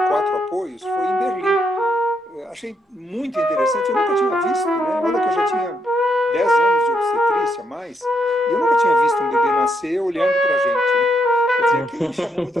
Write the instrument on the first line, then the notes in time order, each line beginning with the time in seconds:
trumpet
Already playing: F#4
0.11 G#4
0.83 F#4
1.42 G4
1.57 F#4
1.78 A#4
3.35 D#5
3.57 C5
3.72 B4
3.94 G#4
4.08 G4
4.30 F4
4.43 F#4
4.65 E4
4.79 D#4
5.02 E4
5.14 F#4
5.36 G#4
5.51 F#4
5.86 B4
6.44 A#4
6.94 G#4
7.16 A#4
7.30 G#4
8.03 B4
8.62 A#4
9.12 G#4
9.33 A#4
9.46 G#4
10.18 C#5
10.75 B4
11.26 A#4
11.48 B4
11.62 A#4